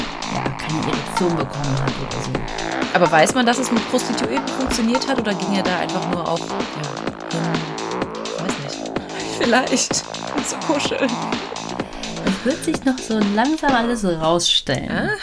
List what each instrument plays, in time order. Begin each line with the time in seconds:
0.12 detuned saw bass A1, closed hi-hat
0.22 detuned saw bass A1, open hi-hat, shaker
0.35 detuned saw bass B1, closed hi-hat, shaker
0.46 detuned saw bass A1, kick, shaker
0.59 snare, closed hi-hat
0.69 snare, open hi-hat, shaker
0.83 detuned saw bass A1, snare, closed hi-hat, shaker
0.93 kick, snare, shaker
1.06 detuned saw bass A1, closed hi-hat
1.17 open hi-hat, high woodblock, shaker
1.30 closed hi-hat, shaker
1.40 detuned saw bass G1, kick, shaker
1.53 detuned saw bass A1, snare, open hi-hat
1.64 open hi-hat, shaker
1.77 closed hi-hat, shaker
1.88 kick, snare, shaker
2.01 detuned saw bass A1, closed hi-hat
2.11 open hi-hat, shaker
2.24 snare, closed hi-hat, shaker
2.35 detuned saw bass A1, kick, shaker
2.48 open hi-hat
2.58 open hi-hat, shaker
2.72 detuned saw bass C2, snare, closed hi-hat, shaker
2.82 kick, snare, shaker
2.95 closed hi-hat
3.06 detuned saw bass A1, open hi-hat, high woodblock, shaker
3.19 detuned saw bass A1, snare, closed hi-hat, shaker
3.29 kick, shaker
3.42 detuned saw bass A1, closed hi-hat
3.53 open hi-hat, shaker
3.66 snare, closed hi-hat, shaker
3.76 kick, snare, shaker
3.90 detuned saw bass A1, closed hi-hat
4.00 detuned saw bass A1, open hi-hat, shaker
4.13 detuned saw bass B1, closed hi-hat, shaker
4.24 detuned saw bass A1, kick, shaker
4.37 snare, closed hi-hat, high woodblock
4.47 snare, open hi-hat, shaker
4.61 detuned saw bass A1, snare, closed hi-hat, shaker
4.71 kick, snare, shaker
4.84 detuned saw bass A1, closed hi-hat
4.95 open hi-hat, high woodblock, shaker
5.08 closed hi-hat, shaker
5.18 detuned saw bass A1, kick, shaker
5.31 closed hi-hat, open hi-hat
5.42 open hi-hat, shaker
5.55 closed hi-hat, shaker
5.66 detuned saw bass A1, kick, snare, shaker
5.79 closed hi-hat
5.89 detuned saw bass A1, open hi-hat, shaker
6.02 snare, closed hi-hat, shaker
6.13 detuned saw bass A1, kick, shaker
6.26 open hi-hat
6.36 open hi-hat, shaker
6.49 detuned saw bass C2, snare, closed hi-hat, shaker
6.60 kick, snare, shaker
6.73 closed hi-hat
6.84 detuned saw bass A1, open hi-hat, shaker
6.97 detuned saw bass A1, snare, closed hi-hat, shaker
7.07 kick, shaker
7.20 detuned saw bass A1, closed hi-hat
7.31 open hi-hat, shaker
7.44 snare, closed hi-hat, shaker
7.54 kick, snare, shaker
7.68 detuned saw bass A1, closed hi-hat
7.78 detuned saw bass A1, open hi-hat, shaker
7.91 detuned saw bass B1, closed hi-hat, shaker
8.02 detuned saw bass A1, kick, shaker
8.15 snare, closed hi-hat
8.25 snare, open hi-hat, shaker
8.38 detuned saw bass A1, snare, closed hi-hat, shaker
8.49 kick, snare, shaker
8.62 detuned saw bass A1, closed hi-hat
8.73 open hi-hat, shaker
8.86 closed hi-hat, shaker
8.96 detuned saw bass G1, kick, shaker
9.09 detuned saw bass A1, snare, open hi-hat
9.20 open hi-hat, shaker
9.33 closed hi-hat, shaker
9.43 kick, snare, shaker
9.57 detuned saw bass A1, closed hi-hat
9.67 open hi-hat, shaker
9.80 snare, closed hi-hat, shaker
9.91 detuned saw bass A1, kick, shaker
10.04 open hi-hat
10.14 open hi-hat, shaker
10.27 detuned saw bass C2, snare, closed hi-hat, shaker
10.38 kick, snare, shaker
10.51 closed hi-hat
10.61 detuned saw bass A1, open hi-hat, shaker
10.75 detuned saw bass A1, snare, closed hi-hat, shaker
10.85 kick, shaker
10.98 detuned saw bass A1, closed hi-hat
11.09 open hi-hat, shaker
11.22 snare, closed hi-hat, shaker
11.32 kick, snare, shaker
11.46 detuned saw bass A1, closed hi-hat
11.56 detuned saw bass A1, open hi-hat, shaker
11.69 detuned saw bass B1, closed hi-hat, shaker
11.80 detuned saw bass A1, kick, shaker
11.93 snare, closed hi-hat
12.03 snare, open hi-hat, shaker
12.16 detuned saw bass A1, snare, closed hi-hat, shaker
12.27 kick, snare, shaker
12.40 detuned saw bass A1, closed hi-hat
12.50 open hi-hat, shaker
12.64 closed hi-hat, shaker
12.74 kick, shaker
12.87 closed hi-hat, open hi-hat
12.98 detuned saw bass A1, open hi-hat, shaker
13.11 detuned saw bass A1, closed hi-hat, shaker
13.21 kick, snare, shaker
13.35 closed hi-hat
13.45 open hi-hat, shaker
13.58 snare, closed hi-hat, shaker
13.69 detuned saw bass A1, kick, snare, open hi-hat